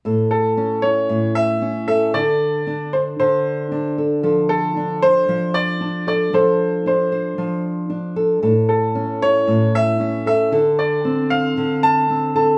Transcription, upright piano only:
\new Staff \with { instrumentName = "Upright piano" } { \time 4/4 \key d \minor \tempo 4 = 114 r8 a'4 cis''4 e''4 e''8 | d''4. c''8 c''4. r8 | r8 a'4 c''4 d''4 d''8 | c''4 c''4. r4. |
r8 a'4 cis''4 e''4 e''8 | r8 d''4 f''4 a''4 a''8 | }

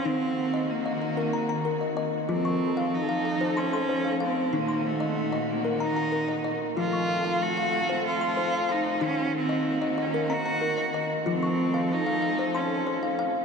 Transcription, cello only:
\new Staff \with { instrumentName = "Cello" } { \time 7/8 \tempo 4 = 94 c'4 bes2 r8 | c'4 ees'4 des'4 c'8 | bes8 a4 bes8 ees'4 r8 | f'4 ges'4 f'4 ees'8 |
des'8 c'4 des'8 ges'4 r8 | c'4 ees'4 des'4 r8 | }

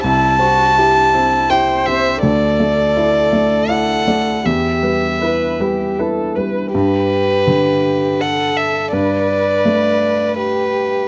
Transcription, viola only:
\new Staff \with { instrumentName = "Viola" } { \time 3/4 \key g \major \tempo 4 = 82 e'8 fis'8 g'8 e'8 c''4 | a'2. | g'4 b'8 g'8 a'8 b'8 | g'2 a'4 |
b'2 g'4 | }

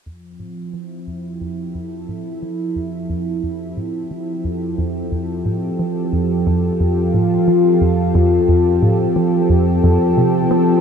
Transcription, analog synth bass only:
\new Staff \with { instrumentName = "Analog synth bass" } { \clef bass \time 4/4 \key f \major \tempo 4 = 89 f,8 a,8 f8 f,8 f,8 f,8 a,8 f8 | f,8 f,8 f,8 a,8 f8 f,8 f,8 f,8 | a,8 f8 f,8 f,8 f,8 a,8 f8 f,8 | f,8 f,8 a,8 f8 f,8 f,8 c8 c'8 | }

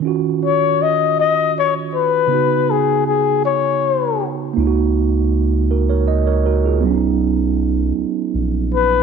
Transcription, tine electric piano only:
\new Staff \with { instrumentName = "Tine electric piano" } { \time 6/8 \key ees \minor \tempo 4. = 53 << { r2. | r2. | r4. <ges' bes'>16 <bes' des''>16 ees''16 <bes' des''>16 <ges' bes'>16 <f' aes'>16~ | <f' aes'>16 r2 r8. | } \\ { <ees des' f' ges'>2. | <des ces' ees' ges'>2. | <bes ees' f' ges'>2. | <fis b cis' d' dis'>2. | } >> }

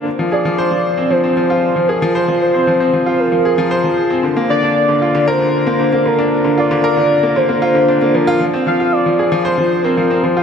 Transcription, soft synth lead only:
\new Staff \with { instrumentName = "Soft synth lead" } { \time 4/4 \key bes \mixolydian \tempo 4 = 115 r8 d''4. c''4. bes'8 | r8 c''4. bes'4. aes'8 | r8 d''4. c''4. bes'8 | r8 d''4. c''4. bes'8 |
r8 f''8 d''4 c''8. bes'8. c''8 | }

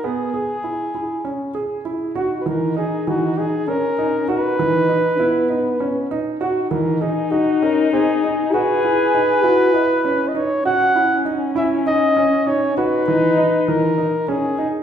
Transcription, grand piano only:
\new Staff \with { instrumentName = "Grand piano" } { \time 7/8 \key cis \dorian \tempo 4 = 99 b8 gis'8 e'8 e'8 cis'8 gis'8 e'8 | fis'8 e8 dis'8 e8 dis'8 cis'8 dis'8 | fis'8 e8 dis'8 e'8 dis'8 cis'8 dis'8 | fis'8 e8 dis'8 dis'8 cis'8 bis8 dis'8 |
fis'8 e'8 dis'8 e'8 dis''8 cis'8 dis'8 | fis'8 e'8 dis'8 e'8 dis'8 cis'8 dis'8 | fis'8 e8 dis'8 e8 dis'8 cis'8 dis'8 | }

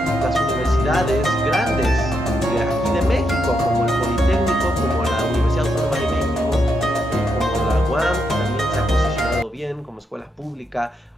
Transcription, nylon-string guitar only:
\new Staff \with { instrumentName = "Nylon-string guitar" } { \time 4/4 \key aes \major \tempo 4 = 102 << { <f c' ees'>8. <f c' ees'>8 <f c' ees'>8. <f c' ees'>8. <f c' ees'>8 <f c' ees'>8 <aes des' f'>16~ | <aes des' f'>8. <aes des' f'>8. <aes des' f'>8 r16 <aes des' f'>8. <aes des' f'>16 r16 <aes des' f'>16 r16 | <bes des' aes'>8 r16 <bes des' aes'>8. <bes des' aes'>8. <bes des' aes'>8. <bes des' aes'>16 r16 <bes des' aes'>16 r16 | <ees' f' c''>8. <ees' f' c''>8. <ees' f' c''>8 r16 <ees' f' c''>8. <ees' f' c''>16 r16 <ees' f' c''>8 | } \\ { a,4 a,4 a,4 a,4 | bes,4 f4 bes,4 f4 | ees4 bes,4 ees4 bes,4 | aes4 ees4 aes4 ees4 | } >> }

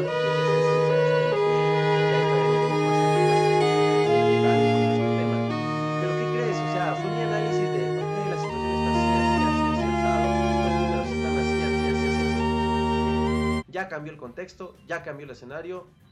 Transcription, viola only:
\new Staff \with { instrumentName = "Viola" } { \time 6/8 \key ees \minor \tempo 4. = 45 ces''8 aes'8 ces''8 aes'8 ces''8 aes'8 | ees'8 ges'8 ees'8 f'8 d'8 f'8 | ees'8 ges'8 ees'8 f'8 ges'8 aes'8 | \key ees \major g'8 f'8 ees'8 f'4. |
g'4. g'4. | }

